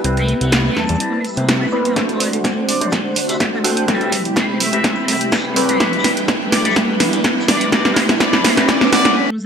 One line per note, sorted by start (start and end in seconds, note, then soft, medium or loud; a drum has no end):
0.00 1.69 G3 medium
0.00 0.52 C4 loud
0.00 1.93 E6 medium
0.04 0.34 C2 medium
0.04 1.70 C4 medium
0.04 0.52 E4 medium
0.04 1.70 E4 medium
0.04 0.53 B4 loud
0.04 1.70 B4 medium
0.04 1.95 B5 medium
0.04 closed hi-hat medium
0.17 closed hi-hat soft
0.28 closed hi-hat soft
0.41 0.70 C2 medium
0.41 0.61 F#5 medium
0.41 closed hi-hat medium
0.52 snare loud
0.52 closed hi-hat medium
0.77 0.87 E2 soft
0.77 1.25 A5 medium
0.77 snare medium
0.89 0.97 E2 medium
0.89 closed hi-hat medium
1.00 1.19 C4 medium
1.00 1.19 E4 medium
1.00 1.19 D5 loud
1.00 closed hi-hat medium
1.14 tambourine soft
1.25 closed hi-hat soft
1.37 1.66 C3 loud
1.37 1.55 C4 medium
1.37 1.55 E4 medium
1.37 1.55 B4 medium
1.37 closed hi-hat medium
1.37 tambourine medium
1.49 snare loud
1.49 closed hi-hat medium
1.72 1.93 G3 medium
1.72 1.94 B3 medium
1.72 1.94 C4 medium
1.72 1.94 E4 medium
1.72 1.94 B4 loud
1.72 muted clean electric guitar stroke soft
1.84 muted clean electric guitar stroke medium
1.84 closed hi-hat medium
1.96 2.26 D2 loud
1.96 3.61 A3 medium
1.96 3.62 C4 medium
1.96 2.27 D4 loud
1.96 3.86 D4 medium
1.96 3.62 D4 medium
1.96 2.27 F#4 medium
1.96 3.62 F#4 medium
1.96 3.87 C5 medium
1.96 2.27 C5 loud
1.96 3.62 C5 medium
1.96 3.86 F#5 medium
1.96 kick loud
1.96 snare soft
1.96 closed hi-hat medium
1.96 riser medium
2.09 closed hi-hat soft
2.20 open hi-hat loud
2.33 2.62 D2 medium
2.33 closed hi-hat medium
2.44 kick loud
2.44 snare medium
2.44 closed hi-hat medium
2.57 muted clean electric guitar stroke soft
2.68 2.88 D5 medium
2.68 muted clean electric guitar stroke medium
2.68 open hi-hat medium
2.80 2.88 F#2 medium
2.80 2.92 D4 medium
2.80 2.92 F#4 medium
2.80 2.92 C5 loud
2.80 closed hi-hat medium
2.92 kick loud
2.92 snare medium
2.92 closed hi-hat medium
3.04 muted clean electric guitar stroke loud
3.16 muted clean electric guitar stroke soft
3.16 open hi-hat loud
3.29 3.36 C2 loud
3.29 3.36 E5 medium
3.29 closed hi-hat medium
3.40 3.49 E5 medium
3.40 muted clean electric guitar stroke medium
3.40 kick loud
3.40 snare medium
3.40 closed hi-hat medium
3.53 3.60 D2 medium
3.53 muted clean electric guitar stroke soft
3.64 3.73 D1 medium
3.64 3.85 A3 loud
3.64 3.86 C4 medium
3.64 3.86 D4 medium
3.64 3.86 F#4 medium
3.64 3.86 C5 loud
3.64 open hi-hat medium
3.77 closed hi-hat medium
3.87 4.18 A1 loud
3.87 5.53 A3 medium
3.87 5.78 C4 medium
3.87 5.54 C4 medium
3.87 4.19 C4 loud
3.87 5.54 E4 medium
3.87 4.19 G4 medium
3.87 5.54 G4 medium
3.87 4.19 B4 loud
3.87 7.68 G5 medium
3.87 5.78 B5 medium
3.87 kick loud
3.87 snare medium
3.87 closed hi-hat medium
4.01 4.08 E5 medium
4.01 closed hi-hat soft
4.12 4.20 E5 medium
4.12 kick medium
4.12 open hi-hat loud
4.25 4.54 A1 medium
4.25 closed hi-hat medium
4.36 kick loud
4.36 snare medium
4.36 closed hi-hat medium
4.49 muted clean electric guitar stroke soft
4.60 4.70 C2 soft
4.60 5.28 E5 loud
4.60 muted clean electric guitar stroke medium
4.60 open hi-hat loud
4.72 4.80 C2 medium
4.72 4.84 C4 loud
4.72 4.84 G4 medium
4.72 4.85 B4 loud
4.72 closed hi-hat medium
4.84 kick loud
4.84 snare medium
4.84 closed hi-hat medium
4.97 muted clean electric guitar stroke loud
5.08 5.16 F#2 medium
5.08 muted clean electric guitar stroke soft
5.08 open hi-hat loud
5.21 5.30 E2 soft
5.21 closed hi-hat medium
5.32 5.71 E2 medium
5.32 muted clean electric guitar stroke medium
5.32 kick loud
5.32 snare medium
5.32 closed hi-hat medium
5.45 muted clean electric guitar stroke soft
5.56 5.77 A3 loud
5.56 5.77 C4 medium
5.56 5.78 E4 medium
5.56 5.78 G4 medium
5.56 5.78 B4 loud
5.56 open hi-hat medium
5.69 5.76 A1 medium
5.69 closed hi-hat medium
5.79 6.10 G1 loud
5.79 6.74 G3 medium
5.79 6.74 B3 medium
5.79 6.74 D4 medium
5.79 6.11 E4 loud
5.79 7.70 E4 medium
5.79 6.75 E4 medium
5.79 6.11 G4 loud
5.79 9.13 B4 medium
5.79 6.11 B4 loud
5.79 6.75 B4 medium
5.79 kick loud
5.79 snare medium
5.79 closed hi-hat medium
5.93 closed hi-hat soft
6.04 snare medium
6.04 open hi-hat loud
6.17 6.46 G1 medium
6.17 closed hi-hat medium
6.28 kick loud
6.28 snare medium
6.28 closed hi-hat medium
6.41 muted clean electric guitar stroke soft
6.52 6.72 D5 medium
6.52 muted clean electric guitar stroke medium
6.52 snare medium
6.52 open hi-hat loud
6.65 6.73 B1 medium
6.65 6.76 E4 medium
6.65 6.76 G4 medium
6.65 6.76 A4 loud
6.65 closed hi-hat medium
6.75 7.70 G3 medium
6.75 7.70 B3 medium
6.75 7.70 D4 medium
6.75 7.71 E4 medium
6.75 7.71 B4 medium
6.75 kick loud
6.75 snare medium
6.75 closed hi-hat medium
6.88 muted clean electric guitar stroke loud
7.00 muted clean electric guitar stroke soft
7.00 snare medium
7.00 open hi-hat loud
7.13 7.20 E2 loud
7.13 closed hi-hat soft
7.24 muted clean electric guitar stroke medium
7.24 kick loud
7.24 snare medium
7.24 closed hi-hat medium
7.37 7.44 G1 medium
7.37 muted clean electric guitar stroke soft
7.48 7.57 G2 medium
7.48 7.68 D5 medium
7.48 snare medium
7.48 open hi-hat loud
7.61 closed hi-hat medium
7.72 8.02 C2 loud
7.72 8.18 G3 medium
7.72 8.03 C4 loud
7.72 8.19 D4 medium
7.72 8.03 E4 loud
7.72 8.19 E4 medium
7.72 8.03 B4 loud
7.72 8.19 B4 medium
7.72 7.92 D5 medium
7.72 9.15 E5 medium
7.72 kick loud
7.72 snare medium
7.72 closed hi-hat medium
7.85 snare medium
7.85 closed hi-hat soft
7.96 kick medium
7.96 snare medium
7.96 open hi-hat loud
8.09 8.38 C2 medium
8.09 snare medium
8.09 closed hi-hat soft
8.20 8.66 G3 medium
8.20 8.67 D4 medium
8.20 8.67 E4 medium
8.20 8.40 D5 loud
8.20 8.67 B5 medium
8.20 kick loud
8.20 snare loud
8.20 closed hi-hat medium
8.33 snare medium
8.44 muted clean electric guitar stroke medium
8.44 snare loud
8.44 open hi-hat loud
8.57 8.65 E2 loud
8.57 8.68 C4 medium
8.57 8.68 E4 medium
8.57 8.69 B4 loud
8.57 snare medium
8.57 closed hi-hat soft
8.67 8.90 G3 medium
8.67 8.90 B3 medium
8.67 8.90 D4 medium
8.67 8.91 E4 medium
8.67 8.91 B4 medium
8.67 8.88 D5 medium
8.67 kick loud
8.67 snare loud
8.67 closed hi-hat medium
8.81 muted clean electric guitar stroke loud
8.81 snare medium
8.92 9.14 G3 medium
8.92 9.14 B3 medium
8.92 9.15 D4 medium
8.92 9.15 E4 medium
8.92 9.15 B4 medium
8.92 9.12 D5 loud
8.92 9.15 F#5 medium
8.92 muted clean electric guitar stroke soft
8.92 snare loud
8.92 open hi-hat loud
9.05 snare medium
9.05 closed hi-hat soft
9.16 9.30 E5 medium